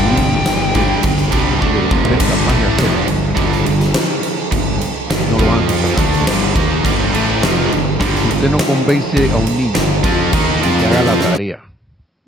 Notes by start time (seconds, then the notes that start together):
Already playing: G1 G2 D3 G3 G5
0.17 G1 G2 D3, kick, crash
0.46 G1 G2 D3, snare, crash
0.74 G2 D3 G3, kick, crash
1.03 G1 G2 D3, kick, crash
1.18 snare
1.32 C2 G2 D3 G3, kick, crash
1.62 D2 D3 A3 D4, kick
1.91 F1 F2 C3 F3, kick
2.05 floor tom
2.20 G1 G2 D3 G3, kick, crash
2.49 A1 A2 E3 A3, kick, crash
2.78 F1 F2 C3 F3, snare, crash
3.07 G1 G2 D3, crash
3.35 G1 G2 D3 G3, kick, crash
3.52 snare
3.65 G1 G2 D3, crash
3.80 snare
3.94 snare, crash
4.23 crash
4.52 G1 G2 D3, kick, crash
4.81 crash
5.10 G1 G2 D3, snare, crash
5.39 F2 F3 C4 F4, kick, crash
5.69 crash
5.84 snare
5.98 D2 D3 A3 D4, kick, crash
6.13 snare
6.27 G1 G2 D3 G3, snare, crash
6.56 D#2 D#3 A#3 D#4, kick, crash
6.85 G1 G2 D3 G3, kick, crash
7.14 A1 A2 E3 A3, crash
7.43 F1 F2 C3 F3, snare, crash
7.72 G1 G2 D3, crash
7.99 G1 G2 D3 G3, kick, crash
8.16 snare
8.30 G1 G2 D3, crash
8.59 snare, crash
8.89 crash
9.17 G1 G2 D3, kick, crash
9.47 crash
9.75 G1 G2 D3, snare, crash
10.04 F2 F3 C4 F4, kick, crash
10.33 D#2 D#3 A#3 D#4, kick, crash
10.62 F2 F3 C4 F4, crash
10.78 snare
10.92 snare
11.06 snare
11.21 snare
11.35 snare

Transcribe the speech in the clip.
bien lo que usted, de lo que usted es capaz de hacer, no lo van a contratar. Si usted no convence a un niño de que haga la tarea